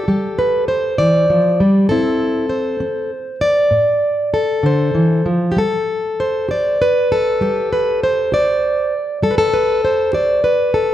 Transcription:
0.00 0.98 A4 medium
0.08 0.63 G3 medium
0.08 1.87 G4 soft
0.39 0.68 B4 medium
0.68 1.60 C5 medium
0.98 1.29 E3 medium
0.98 1.89 D5 medium
1.30 1.60 F3 medium
1.60 1.90 G3 medium
1.89 2.44 A2 medium
1.89 2.80 C4 medium
1.89 2.49 E4 medium
1.89 3.10 A4 loud
2.49 3.72 C5 medium
2.80 3.35 C4 medium
3.41 4.33 D5 loud
3.71 4.27 A2 medium
4.34 5.27 A4 medium
4.63 4.94 D3 medium
4.63 5.58 C5 medium
4.95 5.25 E3 medium
5.26 5.57 F3 medium
5.52 5.58 G4 medium
5.57 6.13 G3 medium
5.57 6.50 A4 loud
6.20 6.81 C5 medium
6.49 7.05 G4 medium
6.49 7.11 D5 medium
6.82 7.71 B4 loud
7.12 8.33 A4 medium
7.41 7.96 G3 medium
7.41 8.32 G4 medium
7.73 8.03 B4 medium
8.03 8.93 C5 medium
8.32 8.86 G4 medium
8.32 9.23 D5 loud
9.22 9.77 G3 medium
9.22 9.37 A4 loud
9.31 9.52 B4 medium
9.38 10.14 A4 loud
9.54 9.84 B4 loud
9.85 10.44 C5 medium
10.13 10.68 G4 medium
10.13 10.74 D5 medium
10.44 10.93 B4 medium
10.74 10.93 A4 medium

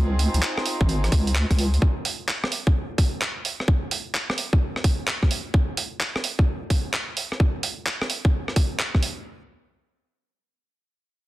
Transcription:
0.00 0.28 C#2 loud
0.00 1.80 C4 medium
0.00 1.80 D#4 medium
0.00 1.78 F4 medium
0.00 1.78 G#4 medium
0.19 open hi-hat loud
0.34 0.40 C#2 medium
0.34 closed hi-hat medium
0.42 clap loud
0.58 cross-stick medium
0.66 open hi-hat loud
0.81 1.09 G#1 medium
0.81 kick loud
0.89 closed hi-hat medium
1.04 cross-stick soft
1.04 closed hi-hat soft
1.12 1.45 C#2 medium
1.12 kick loud
1.12 open hi-hat loud
1.27 closed hi-hat medium
1.35 clap loud
1.51 1.79 C#2 medium
1.51 kick medium
1.51 cross-stick soft
1.51 closed hi-hat medium
1.59 open hi-hat medium
1.74 closed hi-hat soft
1.82 kick loud
2.05 open hi-hat medium
2.28 clap loud
2.44 cross-stick medium
2.52 open hi-hat loud
2.67 kick loud
2.98 kick loud
2.98 open hi-hat loud
3.22 clap loud
3.45 open hi-hat medium
3.60 cross-stick soft
3.68 kick loud
3.91 open hi-hat loud
4.15 clap loud
4.30 cross-stick medium
4.38 open hi-hat loud
4.53 kick medium
4.76 cross-stick soft
4.84 kick medium
4.84 open hi-hat loud
5.07 clap loud
5.23 kick medium
5.23 cross-stick soft
5.31 open hi-hat loud
5.54 kick loud
5.77 open hi-hat loud
6.00 clap loud
6.16 cross-stick medium
6.24 open hi-hat loud
6.39 kick medium
6.70 kick loud
6.70 open hi-hat loud
6.94 clap loud
7.17 open hi-hat loud
7.32 cross-stick soft
7.40 kick loud
7.63 open hi-hat loud
7.86 clap loud
8.02 cross-stick medium
8.10 open hi-hat loud
8.25 kick medium
8.48 cross-stick soft
8.56 kick medium
8.56 open hi-hat loud
8.79 clap loud
8.95 kick medium
8.95 cross-stick soft
9.03 open hi-hat loud

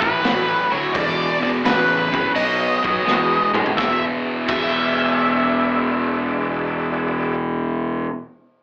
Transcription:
0.00 0.16 A1 medium
0.00 0.21 A2 medium
0.00 0.21 E3 medium
0.00 0.92 E4 medium
0.00 0.92 A4 medium
0.00 0.74 B4 medium
0.00 0.92 C#5 medium
0.00 0.92 G5 medium
0.00 kick medium
0.23 0.54 A1 medium
0.23 0.66 A2 medium
0.23 0.67 F#3 medium
0.23 snare loud
0.23 open hi-hat soft
0.70 0.87 D2 medium
0.70 0.91 A2 medium
0.70 0.92 F#3 medium
0.70 0.94 C#5 medium
0.93 1.25 E1 medium
0.93 1.37 E2 medium
0.93 1.37 B2 medium
0.93 1.18 F4 medium
0.93 1.18 A4 medium
0.93 1.18 C5 medium
0.93 1.39 D5 loud
0.93 1.18 D#5 medium
0.93 kick loud
0.93 open hi-hat medium
1.18 2.35 E4 medium
1.18 2.35 G#4 medium
1.18 2.32 B4 medium
1.18 2.35 D5 medium
1.41 1.57 E1 medium
1.41 1.62 E2 medium
1.41 1.62 B2 medium
1.41 1.49 D5 medium
1.63 2.10 A1 medium
1.63 2.07 E2 medium
1.63 2.08 C#3 medium
1.63 2.32 B4 medium
1.63 snare loud
1.63 open hi-hat medium
2.12 2.33 E2 medium
2.12 2.33 C#3 medium
2.12 kick medium
2.33 2.66 B1 medium
2.33 2.78 B2 medium
2.33 2.78 F#3 medium
2.33 3.74 F#4 medium
2.33 3.74 B4 medium
2.33 3.74 D#5 medium
2.33 3.50 D#5 medium
2.33 3.74 A5 medium
2.33 open hi-hat medium
2.83 2.98 B1 medium
2.83 3.04 B2 medium
2.83 3.04 F#3 medium
2.83 kick medium
3.06 3.37 E2 medium
3.06 3.49 B2 medium
3.06 3.49 G#3 medium
3.06 snare medium
3.53 3.68 A2 medium
3.53 3.74 B2 medium
3.53 3.75 G#3 medium
3.53 mid tom medium
3.66 floor tom medium
3.76 4.04 E1 medium
3.76 4.46 E2 loud
3.76 4.48 B2 loud
3.76 4.00 G4 medium
3.76 4.00 A4 medium
3.76 4.00 D#5 medium
3.76 4.04 E5 medium
3.76 4.00 F5 medium
3.76 kick loud
3.76 snare medium
3.80 4.50 E3 loud
4.00 7.35 F#4 medium
4.00 7.35 G#4 medium
4.00 7.36 D5 medium
4.00 7.36 E5 medium
4.46 8.06 E1 medium
4.46 8.08 E2 medium
4.46 8.10 B2 loud
4.46 7.36 E5 medium
4.46 kick loud
4.46 crash medium
4.50 8.11 E3 loud

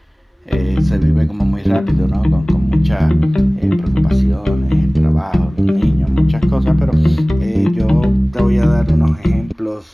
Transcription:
0.52 0.95 C2 medium
0.52 0.72 G3 medium
0.77 0.96 D#3 medium
1.02 1.23 D#2 medium
1.40 1.50 C2 medium
1.65 1.75 G2 medium
1.76 1.86 G3 medium
1.88 2.11 C2 medium
1.88 2.08 D#3 medium
2.15 2.36 C2 medium
2.25 2.44 D#3 medium
2.49 2.92 C2 medium
2.49 2.68 F3 medium
2.73 2.92 D#3 medium
3.00 3.21 D#2 medium
3.11 3.20 F3 medium
3.23 3.33 D#3 medium
3.36 3.47 C2 medium
3.36 3.55 G3 medium
3.62 3.72 G2 medium
3.72 3.91 F3 medium
3.86 4.07 C2 medium
3.97 4.07 D#3 medium
4.11 4.32 C2 medium
4.11 4.30 G3 medium
4.46 4.89 C2 medium
4.46 4.65 G3 medium
4.72 4.90 D#3 medium
4.95 5.17 D#2 medium
5.34 5.43 C2 medium
5.34 5.53 F3 medium
5.58 5.68 G2 medium
5.69 5.79 G3 medium
5.82 6.04 C2 medium
5.82 6.01 D#3 medium
6.07 6.28 C2 medium
6.18 6.37 D#3 medium
6.42 6.85 C2 medium
6.42 6.62 F3 medium
6.67 6.86 D#3 medium
6.93 7.14 D#2 medium
7.05 7.14 F3 medium
7.18 7.28 D#3 medium
7.29 7.40 C2 medium
7.29 7.49 G3 medium
7.55 7.65 G2 medium
7.66 7.85 F3 medium
7.80 8.01 C2 medium
7.90 8.00 D#3 medium
8.03 8.25 C2 medium
8.03 8.23 G3 medium
8.39 8.82 C2 medium
8.39 8.58 G3 medium
8.63 8.83 D#3 medium
8.88 9.10 D#2 medium
9.25 9.36 C2 medium
9.25 9.45 F3 medium

